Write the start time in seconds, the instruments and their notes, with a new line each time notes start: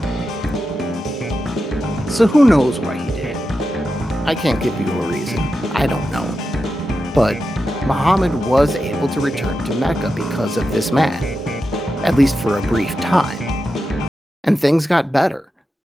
0.02 slap bass A#1, tine electric piano D3 G3 G#3 C4, kick, crash
0.18 closed hi-hat, muted conga, high conga
0.28 clean electric guitar G#3 D4 G4 C5, closed hi-hat
0.44 slap bass D2, kick, closed hi-hat, high conga
0.54 tine electric piano D3 G3 G#3 D4, muted clean electric guitar stroke, snare, muted conga
0.69 muted clean electric guitar stroke, muted slap bass stroke, closed hi-hat, high conga
0.79 slap bass F2, clean electric guitar G#3 D4 G4 D5, closed hi-hat
0.94 clean electric guitar G#3 D4 G4 C5, closed hi-hat
1.05 tine electric piano D3 G3 G#3 C4, muted slap bass stroke, closed hi-hat, muted conga, low conga
1.20 slap bass A#2, muted clean electric guitar stroke, closed hi-hat, muted conga
1.29 clean electric guitar G#3 D4 G4 C5, kick, closed hi-hat, high conga
1.45 slap bass A#1, muted clean electric guitar stroke, snare, closed hi-hat
1.56 tine electric piano D3 G3 G#3 C4, muted clean electric guitar stroke, snare, muted conga
1.71 slap bass D2, muted clean electric guitar stroke, kick, closed hi-hat, muted conga
1.80 slap bass G1, clean electric guitar G#3 D4 G4 C5, open hi-hat
1.96 slap bass G#1, muted clean electric guitar stroke, closed hi-hat, low conga
2.07 slap bass A#1, tine electric piano D3 G3 G#3 C4, closed hi-hat
2.23 closed hi-hat, muted conga, high conga
2.32 clean electric guitar G#3 D4 G4 C5, closed hi-hat
2.48 slap bass D2, kick, closed hi-hat, high conga
2.57 tine electric piano D3 G3 G#3 C4, snare, muted conga
2.73 muted slap bass stroke, muted clean electric guitar stroke, high conga
2.83 slap bass F2, clean electric guitar G#3 D4 G4 C5, closed hi-hat
2.98 clean electric guitar G#3 D4 G4 D5, closed hi-hat
3.08 tine electric piano D3 G3 G#3 C4, muted slap bass stroke, muted clean electric guitar stroke, kick, closed hi-hat, muted conga, low conga
3.23 slap bass A#2, muted clean electric guitar stroke, muted conga
3.33 clean electric guitar G#3 D4 G4 D5, closed hi-hat, high conga
3.49 slap bass A#1, muted clean electric guitar stroke, kick, snare, closed hi-hat
3.59 tine electric piano D3 G3 G#3 C4, clean electric guitar G#3 D4 G4 C5, snare
3.74 slap bass D2, muted clean electric guitar stroke, muted conga
3.85 slap bass G1, clean electric guitar G#3 D4 G4 C5, open hi-hat
4.00 slap bass G#1, muted clean electric guitar stroke, closed hi-hat, low conga
4.10 slap bass A#1, tine electric piano D3 G3 G#3 C4, kick, closed hi-hat
4.26 closed hi-hat, high conga
4.36 clean electric guitar G#3 D4 G4 C5, closed hi-hat
4.50 slap bass D2, kick, closed hi-hat, high conga
4.61 tine electric piano D3 G3 G#3 C4, muted clean electric guitar stroke, snare
4.76 muted clean electric guitar stroke, muted slap bass stroke, muted conga, high conga
4.86 slap bass F2, clean electric guitar G#3 D4 G4 D5, closed hi-hat
5.01 clean electric guitar G#3 D4 G4 C5, closed hi-hat
5.11 tine electric piano D3 G3 G#3 C4, muted slap bass stroke, closed hi-hat, muted conga, low conga
5.27 slap bass A#2, muted clean electric guitar stroke
5.36 clean electric guitar G#3 D4 G4 C5, kick, closed hi-hat, high conga
5.52 slap bass A#1, muted clean electric guitar stroke, snare, closed hi-hat
5.62 tine electric piano D3 G3 G#3 C4, muted clean electric guitar stroke, snare
5.77 slap bass D2, muted clean electric guitar stroke, kick, muted conga
5.87 slap bass G1, clean electric guitar G#3 D4 G4 C5, open hi-hat
6.02 slap bass G#1, muted clean electric guitar stroke, closed hi-hat, low conga
6.13 slap bass A#1, tine electric piano D3 G3 G#3 C4, closed hi-hat
6.28 closed hi-hat, high conga
6.38 clean electric guitar G#3 D4 G4 C5, closed hi-hat
6.53 slap bass D2, kick, closed hi-hat, high conga
6.64 tine electric piano D3 G3 G#3 C4, muted clean electric guitar stroke, snare, muted conga
6.79 muted slap bass stroke, muted clean electric guitar stroke, closed hi-hat, muted conga, high conga
6.89 slap bass F2, clean electric guitar G#3 D4 G4 C5, kick, closed hi-hat, low conga
7.04 clean electric guitar G#3 D4 G4 D5, closed hi-hat
7.15 tine electric piano D3 G3 G#3 C4, muted slap bass stroke, muted clean electric guitar stroke, kick, closed hi-hat, muted conga, low conga
7.30 slap bass A#2, muted clean electric guitar stroke, closed hi-hat, muted conga
7.40 clean electric guitar G#3 D4 G4 D5, closed hi-hat, high conga
7.56 slap bass A#1, muted clean electric guitar stroke, kick, snare, closed hi-hat
7.65 tine electric piano D3 G3 G#3 C4, clean electric guitar G#3 D4 G4 C5, snare
7.81 slap bass D2, muted clean electric guitar stroke, kick, muted conga
7.91 slap bass G1, clean electric guitar G#3 D4 G4 C5, open hi-hat
8.06 slap bass G#1, muted clean electric guitar stroke, closed hi-hat, low conga
8.16 slap bass A#1, tine electric piano D3 G3 G#3 C4, kick, closed hi-hat, muted conga
8.32 closed hi-hat, muted conga, high conga
8.41 clean electric guitar G#3 D4 G4 C5, closed hi-hat
8.57 slap bass D2, kick, closed hi-hat, high conga
8.67 tine electric piano D3 G3 G#3 C4, muted clean electric guitar stroke, snare, muted conga
8.83 muted clean electric guitar stroke, muted slap bass stroke, closed hi-hat, high conga
8.93 slap bass F2, clean electric guitar G#3 D4 G4 D5, closed hi-hat
9.08 clean electric guitar G#3 D4 G4 C5, closed hi-hat
9.18 tine electric piano D3 G3 G#3 C4, muted slap bass stroke, closed hi-hat, muted conga, low conga
9.33 slap bass A#2, muted clean electric guitar stroke, muted conga
9.43 clean electric guitar G#3 D4 G4 C5, kick, closed hi-hat, high conga
9.59 slap bass A#1, muted clean electric guitar stroke, closed hi-hat
9.69 tine electric piano D3 G3 G#3 C4, muted clean electric guitar stroke, snare
9.85 slap bass D2, muted clean electric guitar stroke, kick
9.95 slap bass G1, clean electric guitar G#3 D4 G4 C5, open hi-hat
10.08 slap bass G#1, muted clean electric guitar stroke, closed hi-hat, low conga
10.19 slap bass A#1, tine electric piano D3 G3 G#3 C4, closed hi-hat, muted conga
10.34 muted conga, high conga
10.44 clean electric guitar G#3 D4 G4 C5, closed hi-hat
10.59 slap bass D2, kick, closed hi-hat, high conga
10.70 tine electric piano D3 G3 G#3 C4, muted clean electric guitar stroke, snare, muted conga
10.85 muted clean electric guitar stroke, muted slap bass stroke, muted conga, high conga
10.96 slap bass F2, clean electric guitar G#3 D4 G4 C5, closed hi-hat
11.11 clean electric guitar G#3 D4 G4 D5, closed hi-hat
11.20 slap bass A#2, tine electric piano D3 G3 G#3 C4, muted clean electric guitar stroke, kick, closed hi-hat, muted conga, low conga
11.36 muted clean electric guitar stroke, closed hi-hat, muted conga
11.46 slap bass A#2, clean electric guitar G#3 D4 G4 D5, closed hi-hat, high conga
11.62 muted clean electric guitar stroke, kick, snare, closed hi-hat
11.72 tine electric piano D3 G3 G#3 C4, clean electric guitar G#3 D4 G4 C5, snare
11.87 slap bass A#1, muted clean electric guitar stroke, muted conga
11.96 slap bass G1, clean electric guitar G#3 D4 G4 C5, open hi-hat
12.12 slap bass G#1, muted clean electric guitar stroke, closed hi-hat, low conga
12.22 slap bass A#1, tine electric piano D3 G3 G#3 C4, kick, closed hi-hat
12.38 closed hi-hat, muted conga, high conga
12.46 clean electric guitar G#3 D4 G4 C5, closed hi-hat
12.63 slap bass D2, kick, closed hi-hat, high conga
12.73 tine electric piano D3 G3 G#3 C4, muted clean electric guitar stroke, snare, muted conga
12.88 muted clean electric guitar stroke, muted slap bass stroke, high conga
12.97 slap bass F2, clean electric guitar G#3 D4 G4 D5, closed hi-hat
13.13 clean electric guitar G#3 D4 G4 C5, closed hi-hat
13.24 tine electric piano D3 G3 G#3 C4, muted slap bass stroke, closed hi-hat, muted conga, low conga
13.38 slap bass A#2, muted clean electric guitar stroke, muted conga
13.47 clean electric guitar G#3 D4 G4 C5, kick, closed hi-hat, high conga
13.62 slap bass A#1, muted clean electric guitar stroke, closed hi-hat
13.73 tine electric piano D3 G3 G#3 C4, muted clean electric guitar stroke, snare
13.89 slap bass D2, muted clean electric guitar stroke, kick
13.99 slap bass G1, clean electric guitar G#3 D4 G4 C5, open hi-hat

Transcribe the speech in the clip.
So who knows why he did it? I can't give you a reason. I don't know. But Muhammad was able to return to Mecca because of this man, at least for a brief time. And things got better.